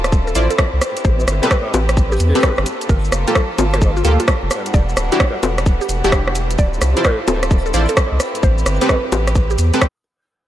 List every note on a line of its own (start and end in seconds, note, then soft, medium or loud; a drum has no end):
0.00 0.34 D1 medium
0.00 2.63 C4 medium
0.00 2.63 E4 medium
0.00 0.80 F4 medium
0.00 0.12 A4 medium
0.00 0.80 A4 medium
0.04 cross-stick medium
0.04 closed hi-hat medium
0.04 shaker soft
0.12 kick loud
0.12 shaker soft
0.27 0.40 A4 medium
0.27 shaker soft
0.35 0.49 A1 loud
0.35 0.48 E4 medium
0.35 0.48 F4 medium
0.35 0.48 C5 medium
0.35 0.48 D5 loud
0.35 open hi-hat loud
0.35 shaker medium
0.51 0.63 A4 medium
0.51 closed hi-hat medium
0.51 shaker soft
0.58 kick loud
0.58 cross-stick loud
0.58 closed hi-hat medium
0.58 shaker soft
0.74 0.81 C2 medium
0.82 2.64 G4 medium
0.82 2.64 B4 medium
0.82 cross-stick medium
0.82 open hi-hat loud
0.82 shaker medium
0.97 closed hi-hat medium
0.97 shaker soft
1.05 1.26 A1 loud
1.05 1.36 C5 loud
1.05 kick loud
1.05 shaker soft
1.20 shaker soft
1.28 1.41 G1 medium
1.28 cross-stick medium
1.28 open hi-hat loud
1.28 shaker medium
1.43 1.56 C4 loud
1.43 1.56 G4 medium
1.43 1.56 A4 medium
1.43 1.56 B4 loud
1.43 closed hi-hat medium
1.43 shaker soft
1.51 1.68 B4 medium
1.51 kick loud
1.51 cross-stick loud
1.51 shaker soft
1.74 2.18 A1 medium
1.74 1.96 G4 medium
1.74 open hi-hat loud
1.74 high bongo medium
1.74 shaker medium
1.89 cross-stick medium
1.89 closed hi-hat medium
1.89 shaker soft
1.97 kick loud
1.97 shaker soft
2.12 2.24 G4 medium
2.12 shaker soft
2.20 2.33 E2 loud
2.20 open hi-hat loud
2.20 shaker medium
2.35 2.65 C4 loud
2.35 2.47 G4 medium
2.35 2.65 G4 medium
2.35 2.65 A4 medium
2.35 2.65 B4 loud
2.35 closed hi-hat medium
2.35 shaker soft
2.43 kick loud
2.43 cross-stick loud
2.43 closed hi-hat medium
2.43 shaker soft
2.58 2.65 G1 medium
2.58 cross-stick medium
2.66 4.49 A#3 medium
2.66 6.55 D4 medium
2.66 4.49 F4 medium
2.66 4.49 A4 medium
2.66 open hi-hat loud
2.66 shaker medium
2.81 closed hi-hat medium
2.81 shaker soft
2.89 3.10 G1 loud
2.89 3.21 A#4 loud
2.89 kick loud
2.89 shaker soft
3.04 shaker soft
3.12 3.25 F1 medium
3.12 cross-stick medium
3.12 open hi-hat loud
3.12 shaker medium
3.28 3.34 A#3 medium
3.28 3.34 F4 medium
3.28 3.34 G4 medium
3.28 3.34 A4 medium
3.28 closed hi-hat medium
3.28 shaker soft
3.35 3.53 A4 medium
3.35 kick loud
3.35 cross-stick loud
3.35 shaker soft
3.58 4.03 G1 medium
3.58 3.81 F4 medium
3.58 open hi-hat loud
3.58 high bongo medium
3.58 shaker medium
3.74 cross-stick medium
3.74 closed hi-hat medium
3.74 shaker soft
3.82 kick loud
3.82 shaker soft
3.97 4.09 F4 medium
3.97 shaker soft
4.05 4.18 D2 loud
4.05 4.17 A#3 medium
4.05 4.17 F4 medium
4.05 4.17 G4 medium
4.05 4.17 A4 loud
4.05 open hi-hat loud
4.05 shaker medium
4.20 4.32 F4 medium
4.20 closed hi-hat medium
4.20 shaker soft
4.28 kick loud
4.28 cross-stick loud
4.28 closed hi-hat medium
4.28 shaker soft
4.43 4.50 F1 medium
4.51 6.57 G3 medium
4.51 6.57 B3 medium
4.51 6.57 F#5 medium
4.51 cross-stick medium
4.51 open hi-hat loud
4.51 shaker medium
4.66 closed hi-hat medium
4.66 shaker soft
4.74 4.95 E1 loud
4.74 5.05 D5 loud
4.74 kick loud
4.74 shaker soft
4.89 shaker soft
4.97 5.10 D1 medium
4.97 cross-stick medium
4.97 open hi-hat loud
4.97 shaker medium
5.12 5.25 D4 loud
5.12 5.25 E4 medium
5.12 5.25 F#4 medium
5.12 5.25 G4 loud
5.12 closed hi-hat medium
5.12 shaker soft
5.20 5.37 C#5 medium
5.20 kick loud
5.20 cross-stick loud
5.20 shaker soft
5.43 5.68 E1 medium
5.43 5.65 A4 medium
5.43 open hi-hat loud
5.43 high bongo medium
5.43 shaker medium
5.58 cross-stick medium
5.58 closed hi-hat medium
5.58 shaker soft
5.66 5.79 D1 medium
5.66 kick loud
5.66 shaker soft
5.81 5.93 G4 medium
5.81 shaker soft
5.89 6.02 E1 medium
5.89 open hi-hat loud
5.89 shaker medium
6.04 6.57 E1 medium
6.04 6.58 D4 loud
6.04 6.58 E4 medium
6.04 6.58 F#4 medium
6.04 6.17 G4 medium
6.04 6.58 G4 loud
6.04 closed hi-hat medium
6.04 shaker soft
6.12 kick loud
6.12 cross-stick loud
6.12 closed hi-hat medium
6.12 shaker soft
6.28 cross-stick medium
6.35 open hi-hat loud
6.35 shaker medium
6.51 closed hi-hat medium
6.51 shaker soft
6.58 6.80 D1 loud
6.58 9.89 C4 medium
6.58 9.89 E4 medium
6.58 8.18 F4 medium
6.58 8.18 A4 medium
6.58 6.90 D5 loud
6.58 kick loud
6.58 shaker soft
6.74 shaker soft
6.82 6.95 C2 medium
6.82 cross-stick medium
6.82 open hi-hat loud
6.82 shaker medium
6.97 7.03 E4 medium
6.97 7.03 F4 medium
6.97 7.03 C5 medium
6.97 7.03 D5 medium
6.97 closed hi-hat medium
6.97 shaker soft
7.05 7.22 C5 medium
7.05 kick loud
7.05 cross-stick loud
7.05 shaker soft
7.27 7.72 D1 medium
7.27 7.50 A4 medium
7.27 open hi-hat loud
7.27 high bongo medium
7.27 shaker medium
7.43 cross-stick medium
7.43 closed hi-hat medium
7.43 shaker soft
7.51 kick loud
7.51 shaker soft
7.66 7.78 A4 medium
7.66 shaker soft
7.74 7.87 A1 loud
7.74 7.87 E4 medium
7.74 7.87 F4 medium
7.74 7.87 C5 medium
7.74 7.87 D5 loud
7.74 open hi-hat loud
7.74 shaker medium
7.89 8.01 A4 medium
7.89 closed hi-hat medium
7.89 shaker soft
7.97 kick loud
7.97 cross-stick loud
7.97 closed hi-hat medium
7.97 shaker soft
8.12 8.19 C2 medium
8.20 9.89 G4 medium
8.20 9.89 B4 medium
8.20 cross-stick medium
8.20 open hi-hat loud
8.20 shaker medium
8.35 closed hi-hat medium
8.35 shaker soft
8.43 8.64 A1 loud
8.43 8.75 C5 loud
8.43 kick loud
8.43 shaker soft
8.58 shaker soft
8.66 8.79 G1 medium
8.66 cross-stick medium
8.66 open hi-hat loud
8.66 shaker medium
8.81 8.95 C4 loud
8.81 8.95 G4 medium
8.81 8.95 A4 medium
8.81 8.95 B4 loud
8.81 closed hi-hat medium
8.81 shaker soft
8.89 9.07 B4 medium
8.89 kick loud
8.89 cross-stick loud
8.89 shaker soft
9.12 9.57 A1 medium
9.12 9.35 G4 medium
9.12 open hi-hat loud
9.12 high bongo medium
9.12 shaker medium
9.27 cross-stick medium
9.27 closed hi-hat medium
9.27 shaker soft
9.35 kick loud
9.35 shaker soft
9.50 9.63 G4 medium
9.50 shaker soft
9.58 9.72 E2 loud
9.58 open hi-hat loud
9.58 shaker medium
9.74 9.89 C4 loud
9.74 9.89 G4 medium
9.74 9.86 G4 medium
9.74 9.89 A4 medium
9.74 9.89 B4 loud
9.74 closed hi-hat medium
9.74 shaker soft
9.82 kick loud
9.82 cross-stick loud
9.82 closed hi-hat medium
9.82 shaker soft